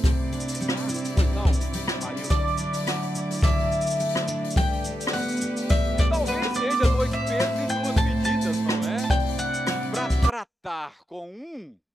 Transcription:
Already playing: A3 C4 E4
0.04 C3 C4 E4 C5 D5, kick, open hi-hat, cabasa
0.32 D4, open hi-hat, cabasa
0.40 cabasa
0.48 open hi-hat, cabasa
0.55 cabasa
0.60 G3, cabasa
0.69 cross-stick
0.76 open hi-hat
0.89 E4, cabasa
0.94 cabasa
0.98 cabasa
1.05 open hi-hat, cabasa
1.17 C3, kick, open hi-hat, cabasa
1.33 open hi-hat
1.45 kick
1.53 cabasa
1.61 open hi-hat, cabasa
1.73 G3, open hi-hat, cabasa
1.88 cross-stick
2.01 D4, cabasa
2.17 open hi-hat
2.24 cabasa
2.30 D3 F#3 A4 D5, kick, open hi-hat
2.47 open hi-hat
2.58 D4, cabasa
2.74 open hi-hat, cabasa
2.87 A3 F#5, cross-stick, open hi-hat, cabasa
3.02 open hi-hat
3.15 E4, cabasa
3.30 open hi-hat, cabasa
3.34 cabasa
3.38 cabasa
3.40 cabasa
3.42 D3 E5 D6, kick, open hi-hat, cabasa
3.59 open hi-hat
3.72 cabasa
3.81 cabasa
3.87 open hi-hat, cabasa
3.90 open hi-hat, cabasa
3.95 open hi-hat
3.99 A3, open hi-hat, cabasa
4.05 open hi-hat
4.09 open hi-hat
4.15 cross-stick
4.28 D4, cabasa
4.44 open hi-hat
4.51 cabasa
4.56 G3 A3 G4 A4 B4 G5, kick, open hi-hat
4.73 open hi-hat
4.85 D4, cabasa
5.00 open hi-hat, cabasa
5.07 cross-stick
5.13 B3 F#5, open hi-hat, cabasa
5.18 cabasa
5.22 cabasa
5.29 open hi-hat, cabasa
5.32 cabasa
5.37 cabasa
5.41 G4, cabasa
5.57 open hi-hat, cabasa
5.69 G3 D5 E5, kick, open hi-hat, cabasa
5.84 open hi-hat
5.98 D5, kick, cabasa
6.13 open hi-hat, cabasa
6.26 B3 B4 F#5, open hi-hat, cabasa
6.42 cross-stick
6.54 D4 D5, cabasa
6.70 open hi-hat, cabasa
6.83 A2 A3 E4 C5 D6, kick, open hi-hat, cabasa
6.99 open hi-hat
7.11 C4 E5
7.27 open hi-hat, cabasa
7.40 A3, cross-stick, open hi-hat, cabasa
7.55 open hi-hat
7.68 E4 G5, cabasa
7.84 open hi-hat, cabasa
7.96 A2 A5, kick, open hi-hat, cabasa
8.13 open hi-hat
8.15 open hi-hat
8.20 open hi-hat
8.21 open hi-hat
8.23 A5, open hi-hat, cabasa
8.41 open hi-hat, cabasa
8.53 A3, open hi-hat, cabasa
8.69 cross-stick
8.82 C4, cabasa
8.98 open hi-hat, cabasa
9.04 A5
9.10 C3 C4 C5 D5 G5, kick, cabasa
9.19 open hi-hat
9.26 open hi-hat
9.28 open hi-hat
9.38 D4 F#5, cabasa
9.54 cabasa
9.67 G3 F#5, cross-stick, open hi-hat, cabasa
9.82 open hi-hat
9.94 E4 E5, cabasa
10.10 kick, open hi-hat, cabasa
10.23 C3 D5 D6, kick, open hi-hat, cabasa

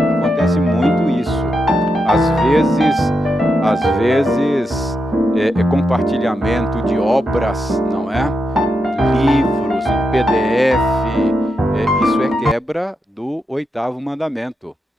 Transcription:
Already playing: E3 A3 A#3 C4 D4 E5
0.24 D5
0.39 F2 A4 D#5
0.66 D#5
0.82 F3 G3 A3 D4 D#4 A4 F5
1.26 C2
1.53 G5
1.67 F3 G3 A3 D4 D#4 A5
1.95 G5
2.09 C2 E3 E5 A5
2.37 A#5
2.55 E3 A3 A#3 C4 D4
2.81 G5
2.98 G1
3.25 D5
3.39 E3 A3 A#3 C4 D4 E5
3.67 G5
3.82 G2 A#4 G5
4.10 E5
4.25 G3 A#3 F4 A#4 D5
4.70 C2
5.12 A3 A#3 C4 D4 E4
5.55 F2
5.98 G3 A3 D4 D#4 F4
6.41 C2
6.84 G3 A3 D4 D#4 F4
7.26 C2
7.70 G3 A3 D4 D#4 F4
8.14 C2
8.55 G3 A3 D4 D#4 F4 A5
8.85 F5
8.98 C2 C3 D#5 G5
9.27 A5
9.42 G3 A3 D4 D#4 F4
9.70 F5
9.85 C2 D#5 G5
10.13 G5
10.27 G3 A3 D4 D#4 F4 A5
10.71 C2 E5 A#5
11.13 A3 A#3 C4 D4 E4
11.58 G1 G2
11.87 C6
12.01 A3 A#3 C4 D4 E4 D6
12.31 A#5
12.44 D2 F5 C6

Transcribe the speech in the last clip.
Acontece muito isso às vezes, às vezes é, é compartilhamento de obras, não é? Livros em PDF, é, isso é quebra do oitavo mandamento.